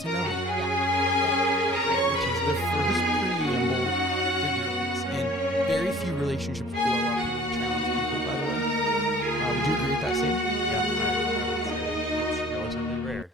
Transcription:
<<
  \new Staff \with { instrumentName = "Violin section" } { \time 4/4 \key fis \major \tempo 4 = 72 ais''16 fis''16 gis''4. ais''16 cis'''16 b''16 ais''16 gis''4 | fis''2 cis''4. r8 | gis''8 fis''4. ais''4 gis''4 | fis''2 dis''4. r8 | }
  \new Staff \with { instrumentName = "Violin section" } { \time 4/4 \key fis \major ais''16 fis''16 gis''4. ais''16 cis'''16 b''16 ais''16 gis''4 | fis''2 cis''4. r8 | gis''8 fis''4. ais''4 gis''4 | fis''2 dis''4. r8 | }
  \new Staff \with { instrumentName = "Cello section" } { \time 4/4 \key fis \major ais'16 fis'16 gis'4. ais'16 cis''16 b'16 ais'16 gis'4 | fis'2 cis'4. r8 | gis'8 fis'4. ais'4 gis'4 | fis'2 dis'4. r8 | }
  \new Staff \with { instrumentName = "Viola section" } { \time 4/4 \key fis \major << { fis'4 ais'8 ais'8 gis'4 eis'8 dis'8 | cis'1~ | cis'4 dis'2 eis'4 | fis'4 ais'4 gis'8 fis'8 fis'4 | } \\ { cis'2. b4 | ais8 dis'8 cis'8 b8 ais8 ais8 gis8 ais8~ | ais4 b8 ais8 ais8 gis8 ais4 | ais8 gis4. ais4 ais4 | } >> }
  \new Staff \with { instrumentName = "Double bass section" } { \clef bass \time 4/4 \key fis \major fis,2 eis,2 | fis,2. eis,4 | dis,2 d,2 | dis,1 | }
>>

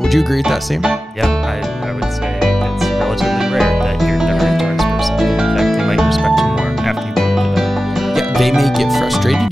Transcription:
<<
  \new Staff \with { instrumentName = "Mandolin" } { \time 3/4 \key g \lydian \tempo 4 = 152 r4 <a fis' d'' a''>8 r8 <a fis' d'' a''>8 r8 | r4 d''4 fis''8 d''8 | d''8 r8 d''4 g''8 d''8 | d''8 r4 bes'8 b'8 c''8 |
cis''8 d''8 e''8 f''8 e''8 f''8 | fis''8 a''8 cis'''8 b''4 r8 | r2 d''8 e''8 | fis''8 g''8 a''8 b''8 d'''8 b''8 | }
  \new Staff \with { instrumentName = "Resonator guitar played with a steel bar" } { \time 3/4 \key g \lydian a'2~ a'8 r8 | a'2. | b'2. | b'2. |
a'2~ a'8 r8 | a'2. | b'2. | d''2. | }
  \new Staff \with { instrumentName = "Five-string banjo" } { \time 3/4 \key g \lydian r4 <a d'>8 r8 <a d'>8 r8 | a8 d'8 d'8 d'8 d'8 d8 | g8 b8 g'8 d'8 g8 g'8 | gis8 b8 e'8 e'8 e'8 e8 |
a8 cis'8 e'8 g'8 e'8 e8 | a4 a8 d'8 a8 d'8 | g8 b8 g'8 d'8 g8 g'8 | b8 b8 d'8 d'8 d'8 d8 | }
  \new Staff \with { instrumentName = "Steel-string acoustic guitar" } { \clef bass \time 3/4 \key g \lydian << { fis''8 r2 r8 | r2. | r4 <g b d' g'>4 <g b d' g'>4 | r4 <e gis b e'>4 <e gis b e'>4 |
r4 <e a cis' e'>4 <e a cis' e'>4 | r2. | r4 <g b d' g'>4 <g b d' g'>4 | r2. | } \\ { r2. | d4 b,4 a,4 | g,2 r4 | e,2 r4 |
a,2 r4 | d4 b,4 a,4 | g,2 r4 | b,4 d4 g,4 | } >> }
  \new Staff \with { instrumentName = "Upright bass" } { \clef bass \time 3/4 \key g \lydian d,2. | d,4 b,,4 a,,4 | g,,2. | e,,2. |
a,,2. | d,2. | g,,2. | b,,2. | }
>>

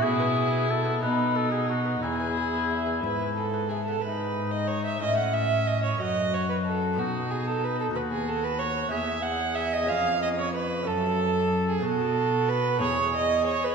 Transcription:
<<
  \new Staff \with { instrumentName = "Violin" } { \time 6/8 \key e \major \tempo 4. = 61 e'4. dis'4. | gis'4. b'8 a'8 gis'16 a'16 | b'8. dis''16 cis''16 e''16 dis''16 fis''16 e''8 dis''16 cis''16 | dis''8 cis''16 b'16 a'8 fis'8 gis'16 a'16 b'16 a'16 |
b'16 gis'16 a'16 b'16 cis''8 e''8 fis''8 e''16 dis''16 | eis''8 dis''16 cis''16 b'8 a'4~ a'16 gis'16 | a'4 b'8 cis''8 dis''8 cis''16 b'16 | }
  \new Staff \with { instrumentName = "Oboe" } { \time 6/8 \key e \major gis'4 a'8 b'8 a'16 gis'16 fis'8 | e'2~ e'8 r8 | dis'4. cis'4. | fis'4. dis'4. |
fis'4. gis'4.~ | gis'4 r8 a'4. | fis'4. gis'4. | }
  \new Staff \with { instrumentName = "Lute" } { \time 6/8 \key e \major r16 b'16 gis'16 b16 e'16 b16 r16 b'16 fis'16 b16 dis'16 b16 | r16 b'16 gis'16 b16 e'16 b16 gis'16 b'16 gis'16 b16 e'16 b16 | <b e'>4. <a cis' e'>4. | <a cis' fis'>4. <b dis' fis'>4. |
<b fis' a'>4. <b e' gis'>4. | <b cis' gis'>4. <a cis' fis'>4. | <b dis' fis'>4. <b e' gis'>4. | }
  \new Staff \with { instrumentName = "Lute" } { \clef bass \time 6/8 \key e \major b,4. b,4. | e,4. gis,4. | gis,4. a,4. | fis,4. b,4. |
dis,4. e,4. | eis,4. fis,4. | b,4. e,4. | }
  \new Staff \with { instrumentName = "Cello" } { \clef bass \time 6/8 \key e \major b,4. b,4. | e,4. gis,4. | gis,4. a,4. | fis,4. b,4. |
dis,4. e,4. | eis,4. fis,4. | b,4. e,4. | }
>>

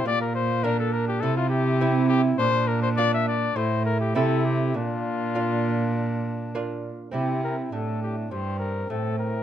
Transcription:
<<
  \new Staff \with { instrumentName = "Cornet" } { \time 4/4 \key c \mixolydian \tempo 4 = 102 d''16 bes'16 c''8 bes'16 a'16 bes'16 g'16 a'16 f'16 g'4 g'8 | c''8 bes'16 c''16 d''16 e''16 d''8 c''8 bes'16 g'16 a'8 g'8 | f'2. r4 | g'8 bes'8 a'8 g'8 c''8 bes'8 a'8 bes'8 | }
  \new Staff \with { instrumentName = "Bassoon" } { \time 4/4 \key c \mixolydian f'4 d'4 e'4 e'4 | d'2 e'4 e'4 | d'2.~ d'8 r8 | e'4 d'4 c'4 c'4 | }
  \new Staff \with { instrumentName = "Lute" } { \time 4/4 \key c \mixolydian r4 <bes d'>4 r4 <c' e'>4 | r4 <bes d' f'>4 r4 <c' e' a'>4 | r4 <bes d' f'>4 r4 <bes d' f'>4 | <c' e'>1 | }
  \new Staff \with { instrumentName = "Lute" } { \clef bass \time 4/4 \key c \mixolydian bes,2 c2 | bes,2 a,4 c4 | bes,2.~ bes,8 r8 | c4 a,4 g,4 a,4 | }
  \new Staff \with { instrumentName = "Cello" } { \clef bass \time 4/4 \key c \mixolydian bes,2 c2 | bes,2 a,4 c4 | bes,2.~ bes,8 r8 | c4 a,4 g,4 a,4 | }
>>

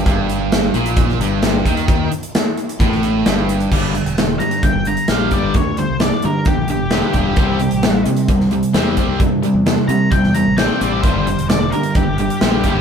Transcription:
<<
  \new Staff \with { instrumentName = "Lead electric guitar" } { \time 4/4 \key g \dorian \tempo 4 = 131 r1 | r1 | r4. bes''8 g''8 bes''8 f''8 d''8 | cis''8 c''8 d''8 bes'8 g'8 g'4.~ |
g'4. r2 r8 | r4. bes''8 g''8 bes''8 g''8 d''8 | c''8 c''8 d''8 bes'8 g'8 g'4. | }
  \new Staff \with { instrumentName = "Tonewheel organ" } { \time 4/4 \key g \dorian << { r1 | r1 | r1 | r1 |
r1 | r1 | <c' d' e' f' g' a' b' c'' d'' e'' f''>8 r2. r8 | } \\ { r1 | r1 | r1 | r1 |
r1 | r1 | <g d' bes'>1 | } >> }
  \new Staff \with { instrumentName = "Overdriven electric guitar" } { \clef bass \time 4/4 \key g \dorian g,4. bes,4 g,4 ees8~ | ees8 r4. a,4 g,4 | <g, d g>8 <g, d>8 <g, d>8 <g, d>8 <g, d>8 <g, d>8 <g, d g>8 <g, d g>8 | <g, d>8 <g, d>8 <g, d>8 <g, d>8 <g, d>8 <g, d>8 <g, d g>8 <g, d g>8 |
<c g c'>8 <c g>8 <c g>8 <c g>8 <c g>8 <c g>8 <c g c'>8 <c g c'>8 | <c g>8 <c g>8 <c g>8 <c g>8 <c g>8 <c g>8 <c g c'>8 <c g c'>8 | <g, d g>8 <g, d>8 <g, d>8 <g, d>8 <g, d>8 <g, d>8 <g, d g>8 <g, d g>8 | }
  \new Staff \with { instrumentName = "Overdriven electric guitar" } { \clef bass \time 4/4 \key g \dorian g,4. bes,4 g,4 ees8~ | ees8 r4. a,4 g,4 | <g, d g>8 <g, d>8 <g, d>8 <g, d>8 <g, d>8 <g, d>8 <g, d g>8 <g, d g>8 | <g, d>8 <g, d>8 <g, d>8 <g, d>8 <g, d>8 <g, d>8 <g, d g>8 <g, d g>8 |
<c g c'>8 <c g>8 <c g>8 <c g>8 <c g>8 <c g>8 <c g c'>8 <c g c'>8 | <c g>8 <c g>8 <c g>8 <c g>8 <c g>8 <c g>8 <c g c'>8 <c g c'>8 | <g, d g>8 <g, d>8 <g, d>8 <g, d>8 <g, d>8 <g, d>8 <g, d g>8 <g, d g>8 | }
  \new Staff \with { instrumentName = "Fingered electric bass" } { \clef bass \time 4/4 \key g \dorian g,,4. bes,,4 g,,4 ees,8~ | ees,8 r4. a,,4 g,,4 | g,,8. e,,8. g,8 r16 g,,8 r16 bes,,8 r16 g,,16 | d,8. c,8 r16 g,8 r16 bes,,8 e,,8 r16 e,,8 |
c,8. a,,8. c8 r16 c,8 r16 e,8 r16 c,16 | g,8. e,8 r16 c8 r16 e,8 a,,8 r16 a,,8 | g,,8. e,,8. g,8 r16 g,,8 r16 bes,,8 r16 g,,16 | }
  \new DrumStaff \with { instrumentName = "Drums" } \drummode { \time 4/4 <hh bd>8 hh8 <hh sn>8 hh16 hh16 <hh bd>16 sn16 hh8 <hh sn>8 <hh bd>16 hh16 | <hh bd>8 hh16 hh16 <hh sn>8 hh16 hh16 <hh bd>16 sn16 hh8 <hh sn>8 hh16 hh16 | <cymc bd>8 hh16 hh16 <hh sn>8 hh16 hh16 <hh bd>8 hh16 hh16 <hh sn>8 <hh bd>8 | <hh bd>8 hh8 <hh sn>8 hh8 <hh bd>8 hh8 <hh sn>8 <hh bd>8 |
<hh bd>8 hh16 hh16 <hh sn>8 hh16 hh16 <hh bd>16 sn16 hh16 hh16 <hh sn>8 <hh bd>8 | <hh bd>8 hh8 <hh sn>8 hh8 <hh bd>16 sn16 hh8 <hh sn>8 hh8 | <hh bd>8 hh16 hh16 <hh sn>8 hh16 hh16 <hh bd>8 hh16 hh16 <hh sn>8 <hh bd>8 | }
>>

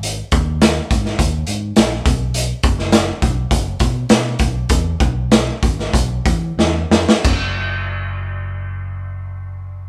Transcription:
<<
  \new Staff \with { instrumentName = "Fingered electric bass" } { \clef bass \time 4/4 \key e \lydian \tempo 4 = 99 gis,,8 dis,4 gis,8 dis,8 gis,8 ais,,8 b,,8~ | b,,8 fis,,4 b,,8 fis,,8 b,8 b,8 b,,8 | e,8 b,,4 gis,,8 b,,8 e8 e,8 eis,16 r16 | fis,,1 | }
  \new DrumStaff \with { instrumentName = "Drums" } \drummode { \time 4/4 hh8 <hh bd>8 <hh sn>8 <hh bd>16 sn16 <hh bd>8 hh8 <hh sn>8 <hh bd>8 | hh8 <hh bd>16 sn16 <hh sn>8 <hh bd>8 <hh bd>8 <hh bd>8 <hh sn>8 <hh bd>8 | <hh bd>8 <hh bd>8 <hh sn>8 <hh bd>16 sn16 <hh bd>8 <hh bd>8 sn8 sn16 sn16 | <cymc bd>4 r4 r4 r4 | }
>>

